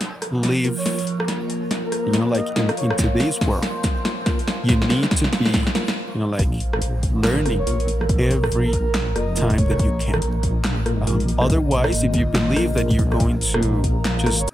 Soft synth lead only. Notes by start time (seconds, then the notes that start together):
0.78 C#5
1.84 A#4
2.34 D#5
2.77 C#5
7.58 C#5
8.65 A#4
9.16 D#5
9.58 C#5
14.39 C#5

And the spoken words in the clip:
live, you know, like in, in today's world, you need to be, you know, like learning every time that you can. Um, otherwise, if you believe that you're going to just